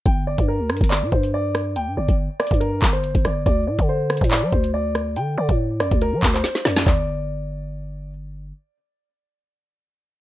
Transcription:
0.06 0.37 G1 loud
0.06 0.22 G5 medium
0.06 kick loud
0.06 closed hi-hat medium
0.27 0.43 D5 medium
0.38 0.61 G2 loud
0.38 kick medium
0.38 closed hi-hat medium
0.48 0.88 A#4 medium
0.60 0.71 D2 loud
0.70 0.80 G2 loud
0.70 cross-stick loud
0.70 closed hi-hat medium
0.77 closed hi-hat medium
0.81 1.04 G1 loud
0.81 kick loud
0.81 closed hi-hat medium
0.90 1.06 D5 medium
0.90 clap loud
0.90 closed hi-hat medium
1.02 1.12 A#2 loud
1.12 1.77 G2 loud
1.12 1.28 C5 medium
1.12 kick medium
1.23 closed hi-hat medium
1.34 1.74 D5 medium
1.55 cross-stick loud
1.55 closed hi-hat medium
1.76 1.89 D2 loud
1.76 1.92 G5 loud
1.76 closed hi-hat medium
1.87 1.97 G2 loud
1.97 2.08 G1 loud
1.97 2.13 D5 medium
2.08 2.29 G1 loud
2.08 kick medium
2.08 closed hi-hat medium
2.40 2.56 D5 medium
2.40 cross-stick loud
2.40 closed hi-hat medium
2.47 closed hi-hat medium
2.51 2.81 G2 loud
2.51 kick loud
2.51 closed hi-hat medium
2.60 2.91 A#4 medium
2.60 closed hi-hat medium
2.82 3.14 G1 loud
2.82 kick medium
2.82 clap loud
2.93 3.23 C5 medium
2.93 closed hi-hat medium
3.04 closed hi-hat medium
3.15 3.24 G1 loud
3.15 kick loud
3.15 closed hi-hat medium
3.25 3.45 G1 loud
3.25 3.41 D5 medium
3.25 cross-stick loud
3.25 closed hi-hat medium
3.46 3.69 D2 loud
3.46 3.62 D5 medium
3.46 kick loud
3.46 closed hi-hat medium
3.67 3.78 A2 loud
3.67 3.84 D5 medium
3.79 4.20 D3 loud
3.79 kick medium
3.79 closed hi-hat medium
3.89 4.29 C5 medium
4.10 cross-stick loud
4.10 closed hi-hat medium
4.17 closed hi-hat medium
4.21 4.44 A2 loud
4.21 kick loud
4.21 closed hi-hat medium
4.31 4.47 D5 medium
4.31 clap loud
4.31 closed hi-hat medium
4.42 4.52 F#3 loud
4.52 5.18 D2 loud
4.52 4.69 C5 medium
4.52 kick medium
4.64 closed hi-hat medium
4.74 5.14 D5 medium
4.95 cross-stick medium
4.95 closed hi-hat medium
5.16 5.37 D3 loud
5.16 5.33 G5 medium
5.16 closed hi-hat medium
5.38 5.48 D3 loud
5.38 5.54 D5 medium
5.49 5.82 A2 loud
5.49 kick medium
5.49 closed hi-hat medium
5.80 5.91 F#2 loud
5.80 5.96 D5 medium
5.80 cross-stick loud
5.80 closed hi-hat medium
5.91 6.14 D2 loud
5.91 kick loud
5.91 closed hi-hat medium
6.01 6.32 A#4 loud
6.01 closed hi-hat medium
6.13 6.22 F#3 loud
6.23 6.43 D2 loud
6.23 kick medium
6.23 clap loud
6.34 6.63 C5 medium
6.34 clap medium
6.34 closed hi-hat medium
6.44 snare medium
6.44 closed hi-hat medium
6.55 snare medium
6.55 closed hi-hat medium
6.65 6.86 F#2 loud
6.65 6.82 D5 medium
6.65 snare loud
6.65 open hi-hat medium
6.76 snare loud
6.86 8.53 G1 loud
6.86 8.10 D5 medium
6.86 kick loud
6.86 clap medium
6.86 floor tom loud

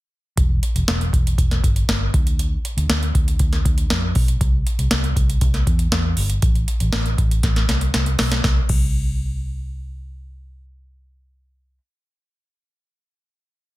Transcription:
0.37 0.58 E1 medium
0.37 kick loud
0.37 closed hi-hat medium
0.63 closed hi-hat medium
0.75 0.86 E1 medium
0.75 closed hi-hat soft
0.88 1.08 E1 medium
0.88 snare loud
0.88 closed hi-hat medium
1.01 closed hi-hat soft
1.13 1.34 E1 medium
1.13 kick medium
1.13 closed hi-hat medium
1.27 closed hi-hat soft
1.38 1.59 E1 medium
1.38 kick medium
1.38 closed hi-hat medium
1.51 snare soft
1.51 closed hi-hat soft
1.64 1.84 G1 medium
1.64 kick medium
1.64 closed hi-hat medium
1.76 closed hi-hat soft
1.88 2.09 G1 medium
1.88 snare loud
1.88 closed hi-hat medium
2.14 2.55 D2 medium
2.14 kick medium
2.14 closed hi-hat medium
2.27 closed hi-hat soft
2.39 closed hi-hat medium
2.65 closed hi-hat medium
2.77 2.87 D2 medium
2.77 closed hi-hat medium
2.90 3.10 D2 medium
2.90 snare loud
2.90 closed hi-hat medium
3.03 closed hi-hat soft
3.15 3.35 D2 medium
3.15 kick medium
3.15 closed hi-hat medium
3.28 closed hi-hat soft
3.39 3.61 D2 medium
3.39 kick medium
3.39 closed hi-hat medium
3.53 snare soft
3.53 closed hi-hat soft
3.65 3.86 D2 medium
3.65 kick medium
3.65 closed hi-hat medium
3.78 closed hi-hat soft
3.90 4.11 F2 medium
3.90 snare loud
3.90 closed hi-hat medium
4.15 4.36 B1 medium
4.15 kick medium
4.15 open hi-hat medium
4.28 closed hi-hat soft
4.41 4.62 C2 medium
4.41 kick loud
4.41 closed hi-hat medium
4.67 closed hi-hat medium
4.79 4.89 C2 medium
4.79 closed hi-hat soft
4.91 5.12 C2 medium
4.91 snare loud
4.91 closed hi-hat medium
5.04 closed hi-hat soft
5.16 5.37 C2 medium
5.16 kick medium
5.16 closed hi-hat medium
5.30 closed hi-hat medium
5.41 5.62 C2 loud
5.41 kick medium
5.41 closed hi-hat medium
5.54 snare soft
5.54 closed hi-hat soft
5.67 5.88 E2 medium
5.67 kick medium
5.67 closed hi-hat medium
5.79 closed hi-hat soft
5.92 6.13 E2 medium
5.92 snare loud
5.92 closed hi-hat medium
6.17 6.38 G1 medium
6.17 open hi-hat medium
6.30 closed hi-hat medium
6.42 6.63 A1 medium
6.42 kick loud
6.42 closed hi-hat medium
6.55 closed hi-hat soft
6.68 closed hi-hat medium
6.80 6.91 A1 medium
6.80 closed hi-hat soft
6.93 7.14 A1 medium
6.93 snare loud
6.93 closed hi-hat medium
7.06 closed hi-hat soft
7.18 7.39 A1 medium
7.18 kick medium
7.18 closed hi-hat medium
7.31 closed hi-hat medium
7.43 7.64 A1 medium
7.43 kick medium
7.43 snare medium
7.43 closed hi-hat medium
7.56 snare soft
7.56 closed hi-hat soft
7.69 7.90 C2 medium
7.69 snare medium
7.69 closed hi-hat medium
7.81 closed hi-hat soft
7.94 8.15 C2 loud
7.94 snare medium
7.94 closed hi-hat medium
8.06 closed hi-hat soft
8.19 8.40 B1 medium
8.19 snare medium
8.19 open hi-hat medium
8.32 snare medium
8.32 closed hi-hat soft
8.44 8.59 C2 medium
8.44 kick loud
8.44 snare medium
8.69 11.77 C2 medium
8.69 kick medium
8.69 crash medium

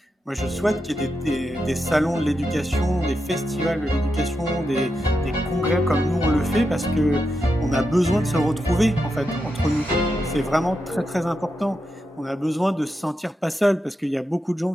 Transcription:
0.36 0.89 F1 soft
0.36 0.90 F2 soft
0.36 0.59 F3 soft
0.36 0.47 G#3 soft
0.36 0.59 G#3 soft
0.36 1.51 F4 medium
0.36 0.47 C5 soft
0.36 0.46 F5 soft
0.36 taiko soft
0.68 0.76 G#3 soft
0.68 0.76 C5 soft
0.68 0.76 F5 soft
0.96 1.49 F1 soft
0.96 1.48 F2 soft
0.96 1.05 G#3 soft
0.96 1.06 C5 soft
0.96 1.05 F5 soft
1.26 1.35 G#3 soft
1.26 1.35 C5 soft
1.26 1.34 F5 soft
1.55 2.07 F1 soft
1.55 2.07 F2 soft
1.55 1.77 F3 soft
1.55 1.65 G#3 soft
1.55 1.77 G#3 soft
1.55 2.73 C4 medium
1.55 1.64 C5 soft
1.55 1.63 F5 soft
1.84 1.94 G#3 soft
1.84 1.93 C5 soft
1.84 1.92 F5 soft
2.14 2.66 F1 soft
2.14 2.66 F2 soft
2.14 2.22 G#3 soft
2.14 2.24 C5 soft
2.14 2.22 F5 soft
2.43 2.53 G#3 soft
2.43 2.53 C5 soft
2.43 2.51 F5 soft
2.72 3.24 C#2 medium
2.72 2.94 F3 soft
2.72 2.81 G#3 soft
2.72 2.94 G#3 soft
2.72 3.30 C#4 medium
2.72 2.82 C#5 soft
2.72 2.80 F5 soft
2.72 taiko medium
3.02 3.10 G#3 soft
3.02 3.11 C#5 soft
3.02 3.10 F5 soft
3.29 3.82 C#2 medium
3.29 3.41 G#3 soft
3.29 3.74 F4 medium
3.29 3.37 C#5 soft
3.29 3.38 F5 soft
3.59 3.68 G#3 soft
3.59 3.68 C#5 soft
3.59 3.67 F5 soft
3.75 3.89 F#4 medium
3.88 4.40 C#2 medium
3.88 4.10 F3 medium
3.88 4.10 G#3 medium
3.88 3.98 G#3 medium
3.88 4.18 G#4 medium
3.88 3.97 C#5 medium
3.88 3.96 F5 soft
3.88 taiko medium
4.17 4.25 G#3 medium
4.17 5.04 F4 medium
4.17 4.25 C#5 medium
4.17 4.25 F5 soft
4.45 4.98 C#2 medium
4.45 4.55 G#3 medium
4.45 4.53 C#5 medium
4.45 4.54 F5 medium
4.75 4.84 G#3 medium
4.75 4.83 C#5 medium
4.75 4.84 F5 medium
5.04 5.57 F#1 medium
5.04 5.57 F#2 medium
5.04 5.27 F#3 medium
5.04 5.14 A#3 medium
5.04 5.27 A#3 medium
5.04 6.23 F#4 loud
5.04 5.12 C#5 medium
5.04 5.13 F#5 medium
5.04 taiko medium
5.34 5.44 A#3 medium
5.34 5.42 C#5 medium
5.34 5.42 F#5 medium
5.64 6.16 F#1 medium
5.64 6.16 F#2 medium
5.64 5.72 A#3 medium
5.64 5.72 C#5 medium
5.64 5.72 F#5 medium
5.93 6.02 A#3 medium
5.93 6.01 C#5 medium
5.93 6.01 F#5 medium
6.22 6.75 F#1 medium
6.22 6.75 F#2 medium
6.22 6.44 F#3 medium
6.22 6.31 A#3 medium
6.22 6.44 A#3 medium
6.22 6.81 C#4 medium
6.22 6.31 C#5 medium
6.22 6.31 F#5 medium
6.22 taiko medium
6.52 6.61 A#3 medium
6.52 6.61 C#5 medium
6.52 6.60 F#5 medium
6.82 7.37 F#1 medium
6.82 7.36 F#2 medium
6.82 6.92 A#3 medium
6.82 7.43 D#4 medium
6.82 6.90 C#5 soft
6.82 6.91 F#5 soft
7.13 7.21 A#3 soft
7.13 7.22 C#5 soft
7.13 7.21 F#5 soft
7.42 7.97 A#1 medium
7.42 7.97 A#2 medium
7.42 7.66 F3 medium
7.42 7.52 A#3 soft
7.42 7.66 A#3 medium
7.42 9.28 D4 medium
7.42 7.52 D5 soft
7.42 7.50 F5 medium
7.42 taiko medium
7.42 cymbal swell soft
7.73 7.83 A#3 soft
7.73 7.82 D5 soft
7.73 7.81 F5 soft
8.04 8.59 A#1 medium
8.04 8.33 D3 medium
8.04 8.15 A#3 soft
8.04 8.13 D5 soft
8.04 8.13 F5 soft
8.04 taiko low medium
8.35 8.66 C3 medium
8.35 8.45 A#3 soft
8.35 8.43 D5 soft
8.35 8.43 F5 soft
8.65 9.21 A#1 medium
8.65 8.97 A#2 medium
8.65 8.89 F3 soft
8.65 8.88 A#3 soft
8.65 8.75 A#3 soft
8.65 8.73 D5 soft
8.65 8.73 F5 soft
8.65 taiko medium
8.96 9.27 D3 medium
8.96 9.06 A#3 soft
8.96 9.04 D5 soft
8.96 9.05 F5 soft
8.96 taiko mid medium
9.28 9.83 A#1 medium
9.28 9.59 C3 medium
9.28 9.36 A#3 soft
9.28 9.36 D5 soft
9.28 9.37 F5 soft
9.28 taiko high medium
9.59 9.90 A#2 soft
9.59 9.67 A#3 soft
9.59 9.67 D5 soft
9.59 9.67 F5 soft
9.59 taiko low medium
9.90 10.25 F1 medium
9.90 10.25 F2 medium
9.90 10.18 F3 medium
9.90 10.25 G#3 medium
9.90 10.18 G#3 medium
9.90 10.17 F4 loud
9.90 10.25 C5 medium
9.90 10.25 F5 medium
9.90 tam-tam medium
9.90 impact medium

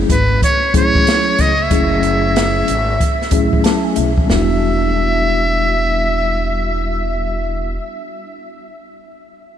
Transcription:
0.00 0.14 F#3 medium
0.00 0.14 A3 medium
0.00 0.14 C#4 medium
0.00 0.14 E4 medium
0.00 0.15 G#4 medium
0.09 0.37 G#1 medium
0.09 0.41 B4 medium
0.09 kick medium
0.09 closed hi-hat medium
0.42 0.73 C#5 medium
0.42 kick medium
0.42 closed hi-hat medium
0.73 1.01 A1 medium
0.73 1.52 F#3 medium
0.73 1.52 A3 medium
0.73 1.52 C#4 medium
0.73 1.52 E4 medium
0.73 1.53 G#4 medium
0.73 1.42 C#5 loud
0.73 kick loud
0.73 closed hi-hat medium
0.95 kick medium
1.07 snare loud
1.07 closed hi-hat medium
1.38 1.66 C#2 medium
1.38 1.64 D#5 medium
1.38 kick medium
1.38 snare soft
1.38 closed hi-hat medium
1.62 3.66 E5 medium
1.70 2.64 F#1 loud
1.70 2.72 F#3 medium
1.70 2.72 A3 medium
1.70 2.72 C#4 medium
1.70 2.72 E4 medium
1.70 2.73 G#4 medium
1.70 kick loud
1.70 closed hi-hat medium
2.03 closed hi-hat medium
2.36 snare loud
2.36 closed hi-hat medium
2.68 2.95 G#1 medium
2.68 closed hi-hat medium
3.00 kick medium
3.00 closed hi-hat medium
3.22 snare soft
3.31 3.59 A1 medium
3.31 4.10 F#3 medium
3.31 4.10 A3 medium
3.31 4.10 C#4 medium
3.31 4.11 E4 medium
3.31 4.11 G#4 medium
3.31 kick medium
3.31 closed hi-hat medium
3.53 kick medium
3.64 3.83 A5 medium
3.64 snare loud
3.64 closed hi-hat medium
3.84 3.96 G#5 medium
3.96 4.24 B1 medium
3.96 4.26 E5 medium
3.96 closed hi-hat medium
4.18 kick medium
4.25 7.71 G3 medium
4.25 7.73 B3 medium
4.25 7.74 D4 medium
4.29 7.76 E1 medium
4.29 7.76 E4 medium
4.29 7.78 F#4 medium
4.29 7.64 E5 medium
4.29 snare medium

